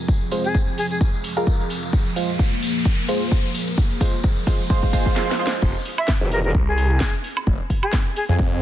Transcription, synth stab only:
0.32 G#3 F4 C5
1.37 G#3 F4 A#4
2.16 G#3 F4 C5
3.09 G#3 F4 C5
4.01 G#3 F4 C5
4.47 G#3 F4 C5
4.70 G#3 F4 C5
4.93 G#3 F4 C5
5.16 G#3 F4 C5
5.39 G#3 F4 C5

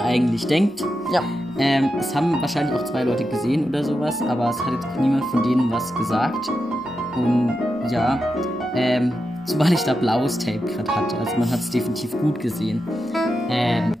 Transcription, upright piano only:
Already playing: G#4 D#5 F5 G#5
0.04 A#1
0.41 F#3 G#3 C#4 D#4 F4
0.78 F#3 G#3 C#4 D#4 F4
0.83 C#6
1.06 C6
1.17 A#1 A#2 A#5
1.55 F#3 G#3 C#4 D#4 F4
1.82 G#5
1.92 F#3 G#3 C#4 D#4 F4
1.97 F#5
2.20 G#5
2.31 A#1 A#5
2.57 F#5
2.69 F#3 G#3 C#4 D#4 F4 D#5
2.95 A#4
3.06 F#3 G#3 C#4 D#4 F4 C5
3.32 G#4
3.44 A#1
3.81 G#3 A#3 C4 C#4 D#4
4.08 A5
4.20 G#3 A#3 C4 C#4 D#4 A#5
4.46 C6
4.56 F1 C#6
4.83 F5
4.95 G#3 A#3 C4 C#4 D#4 G#5
5.21 C6
5.32 G#3 A#3 C4 C#4 D#4
5.37 C#6
5.59 A#5
5.71 F1 C6
5.96 C#6
6.09 G#3 A#3 C4 C#4 D#4 D#6
6.34 C6
6.47 G#3 A#3 C4 C#4 D#4 C#6
6.71 C6
6.85 F1 A#5
6.98 C6
7.13 A#5
7.22 G#3 A#3 C4 C#4 D#4 G#5
7.48 F5
7.58 G#3 A#3 C4 C#4 D#4 D#5
7.81 E5 F5
7.95 D#2 F#5
8.21 D#5
8.34 F#3 G#3 C#4 D#4 F4 C#5
8.60 F#5
8.72 F#3 G#3 C#4 D#4 F4
9.11 A#1
9.48 F#3 G#3 C#4 D#4 F4
9.74 A#4 F5 F#5 A#5
9.85 F#3 G#3 C#4 D#4 F4
10.14 F#4 C#5 D#5 F#5
10.25 A#1 A#2
10.62 F#3 G#3 C#4 D#4 F4
10.88 C#5 G#5 A#5 C#6
10.98 F#3 G#3 C#4 D#4 F4
11.26 A#4 F5 F#5 A#5
11.36 A#1 A#2
11.73 F#3 G#3 C#4 D#4 F4
12.11 F#3 G#3 C#4 D#4 F4
12.51 A#1
12.87 G#3 A#3 C4 C#4 D#4
13.25 G#3 A#3 C4 C#4 D#4
13.63 F1 F2

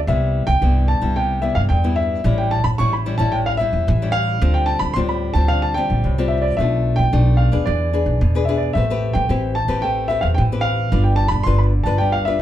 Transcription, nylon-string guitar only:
0.08 C3 G3 B3 E4
0.62 G2 G3 B3 E4
1.02 G3 B3 E4
1.17 C3
1.42 G3 B3 E4
1.70 G2
1.84 G3 B3 E4
2.25 A2 G3 C#4 E4
2.79 E3 G3 C#4 E4
3.06 G3 C#4 E4
3.18 G3 C#4 E4
3.33 A2
3.59 G3 C#4 E4
3.87 E3
4.02 G3 C#4 E4
4.41 D3 G3 C4 F4
4.96 A2 G3 C4 F4
5.35 G3 C4 F4
5.51 D3
5.77 G3 C4 F4
6.05 A2
6.18 G3 C4 F4
6.60 B2 A3 D4 F4
7.12 B2 A3 D4 F4
7.52 D4 G#4 B4
7.67 E3
7.93 D4 G#4 B4
8.21 B2
8.35 D4 G#4 B4
8.48 D4 G#4 B4
8.76 A3 C4 G4 B4
8.90 C4 G4 B4
9.29 E3 C4 G4 B4
9.68 C4 G4 B4
9.83 A3
10.10 C4 G4 B4
10.38 E3
10.52 C4 G4 B4
10.92 G3 D4 F4 B4
11.46 D3 D4 F4 B4
11.86 D4 F4 B4
12.01 G3
12.27 D4 F4 B4

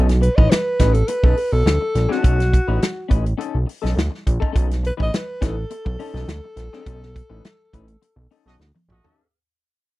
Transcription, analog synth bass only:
Already playing: B1
0.38 A1
0.80 A1
1.23 B1
1.53 B1
1.66 D2
1.95 A#1
2.24 B1
2.68 A1
3.11 A1
3.55 B1
3.84 B1
3.97 D2
4.27 A#1
4.55 B1
5.00 A1
5.42 A1
5.86 B1
6.14 B1
6.28 D2
6.56 A#1
6.86 B1
7.30 A1
7.74 A1
8.16 B1
8.46 B1
8.59 D2
8.88 A#1

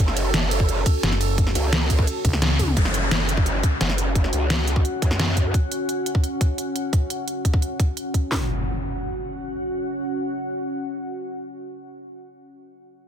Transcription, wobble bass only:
0.00 F#1
0.34 F#1
1.55 C#2
2.77 F#1
3.11 F#1
3.81 F#1
4.33 C#2
5.02 F#2

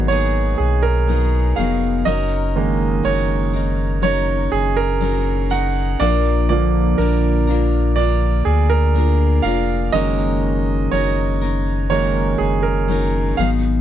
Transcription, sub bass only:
Already playing: G#1
0.60 B1
1.58 F1
2.07 F#1
3.05 F#1
4.53 F#1
6.00 A#1
6.99 A#1
8.46 D2
9.44 F1
9.94 F#1
10.93 F#1
12.40 F#1
13.39 G#1

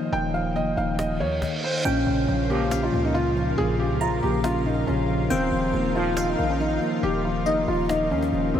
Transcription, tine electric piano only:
Already playing: D#3 F3 A#3 D#4 D#5
0.12 D#3
0.34 F3
0.56 A#3
0.77 D#4
0.99 D#5
1.20 D#3
1.86 A#2
2.07 C#3
2.28 F3
2.50 A#3
2.72 C#4
2.93 A#2
3.15 C#3
3.36 F3
3.58 A#2
3.79 C#3
4.01 F3
4.22 A#3
4.45 C#4
4.65 A#2
4.87 C#3
5.09 F3
5.31 D#3
5.52 F3
5.74 A#3
5.95 D#4
6.16 D#5
6.39 D#3
6.60 F3
6.81 A#3
7.03 D#3
7.25 F3
7.46 A#3
7.68 D#4
7.90 D#5
8.11 D#3
8.33 F3
8.54 A#3

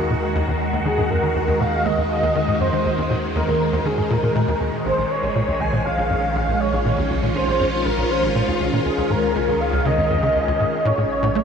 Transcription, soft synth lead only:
Already playing: A#4
0.85 G#4
1.10 A#4
1.60 F5
1.85 D#5
2.60 C5
3.35 A#4
3.85 G#4
4.10 A#4
4.85 C5
5.10 C#5
5.60 G#5
5.85 F5
6.60 C#5
7.35 C5
7.85 A#4
8.10 C5
8.85 G#4
9.11 A#4
9.60 F5
9.85 D#5
10.86 C#5

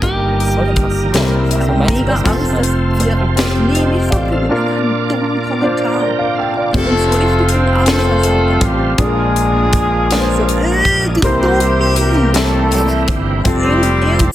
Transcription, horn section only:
6.75 A3 C4 F4 A4
7.52 C4 C5
7.87 A3 C4 F4 A4
8.63 G3 G4
8.99 G#3 D4 F4 G#4
11.24 C4 E4 G4 C5
12.00 A#3 A#4
12.35 A3 E4 A4
13.44 G3 C4 G4

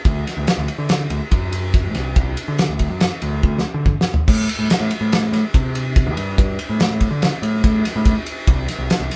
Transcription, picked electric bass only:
0.05 D2
0.37 D2
0.58 D2
0.78 D3
1.10 D2
1.31 F#2
1.84 A1
1.94 C2
2.16 C2
2.48 D3
2.69 D2
2.90 F#2
3.22 D2
3.43 D2
3.74 D3
4.28 A2
4.59 A2
4.80 A2
5.01 A2
5.32 A2
5.54 C3
6.07 E2
6.17 G2
6.38 G2
6.69 A2
6.91 A2
7.11 D3
7.42 A2
7.64 A2
7.96 A2
8.47 C2
8.78 C2
9.00 C2

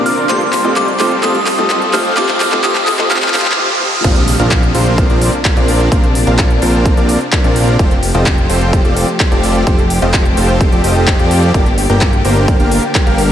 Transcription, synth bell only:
0.06 F6
0.29 C6
0.76 D6
1.23 D#6
1.93 F6
2.17 D6
2.64 D#6
3.11 F6

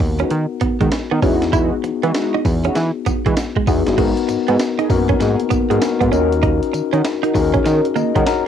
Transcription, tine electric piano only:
Already playing: B3 D#4 F#4 A#4 F#5
1.22 B3 D#4 F#4 G#4
3.67 B3 D#4 F#4 G#4
3.98 B3 D#4 F#4 A#4
4.89 A#3 D#4 F#4 A#4
4.96 B3
5.70 B3 D#4 F#4 A#4
6.12 C#4 D#4 F4 A#4
6.19 F#4
7.34 C#4 D#4 F#4 G#4
7.42 A#4
7.96 D#5
8.16 A#4 C#5 F#5
8.27 F#4 A#4 A#5

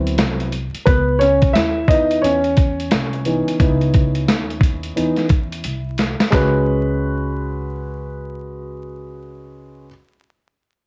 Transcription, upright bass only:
Already playing: D2
0.19 C2
0.74 muted upright bass stroke
0.87 C#2
1.55 D#2
2.24 E2
2.92 C2
3.48 muted upright bass stroke
3.60 C#2
4.29 D#2
4.97 E2
5.65 C2
6.20 muted upright bass stroke
6.33 C#2

